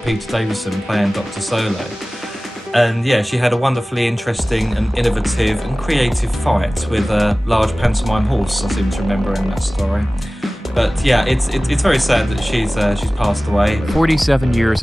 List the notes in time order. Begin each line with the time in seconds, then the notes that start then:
Already playing: E2 E3 G3 B3 E4 A4 B4 G5, riser
0.07 G3 G4, kick, snare
0.29 snare, closed hi-hat
0.51 B3 B4, kick, snare
0.72 snare, closed hi-hat
0.94 G3 G4, kick, snare
1.05 snare
1.15 snare, closed hi-hat
1.27 snare
1.37 G3 G4, kick, snare
1.48 snare
1.58 snare, closed hi-hat, shaker
1.70 snare
1.80 G3 G4, kick, snare
1.91 snare
2.02 snare, closed hi-hat
2.13 snare
2.23 G3 G4, kick, snare
2.35 snare
2.45 snare, closed hi-hat
2.56 snare
2.66 G3 G4
2.88 G3 G4
3.10 G3 G4
3.31 G3 G4
3.53 G3 G4
3.74 G3 G4
3.96 G3 G4
4.07 high tom
4.18 G3 G4, mid tom
4.29 mid tom
4.39 E1 E3 G3 B3, kick, crash, impact
4.61 closed hi-hat
4.72 B1
4.94 E1
5.04 closed hi-hat, shaker
5.25 B1, snare
5.37 B3 E4 G4
5.47 E1, closed hi-hat
5.58 B3 E4 G4
5.90 closed hi-hat
6.12 kick, shaker
6.33 D2 B3 E4 G4, closed hi-hat
6.77 D2, closed hi-hat, shaker
6.98 snare
7.10 E1
7.20 closed hi-hat
7.31 kick
7.53 E2, kick
7.63 closed hi-hat
7.85 E1, kick
8.06 closed hi-hat
8.17 B1
8.39 E1
8.49 closed hi-hat, shaker
8.71 B1, snare
8.82 B3 E4 G4
8.92 E1, closed hi-hat
9.36 closed hi-hat
9.57 kick, shaker
9.79 D2, closed hi-hat
10.22 closed hi-hat, shaker
10.43 snare
10.65 B1, closed hi-hat
10.76 B3 E4 G4, kick
10.87 E1
10.98 kick
11.08 closed hi-hat
11.20 F1
11.30 E1 D4, kick
11.51 closed hi-hat
11.63 B1
11.84 E1
11.95 closed hi-hat, shaker
12.16 B1, snare
12.28 B3 E4 G4
12.38 E1, closed hi-hat
12.49 B3 E4 G4
12.81 closed hi-hat
13.03 kick, shaker
13.24 D2 B3 E4 G4, closed hi-hat
13.67 D2, closed hi-hat, shaker
13.89 snare
14.00 E1
14.10 closed hi-hat
14.22 kick
14.43 E2, kick
14.54 closed hi-hat
14.75 E1, kick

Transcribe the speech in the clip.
Peter Davison playing Dr. Solow. And yeah, she had a wonderfully interesting and innovative and creative fight with a large pantomime horse, I seem to remember in that story. But yeah, it's it's, it's very sad that she's uh, she's passed away. 47 years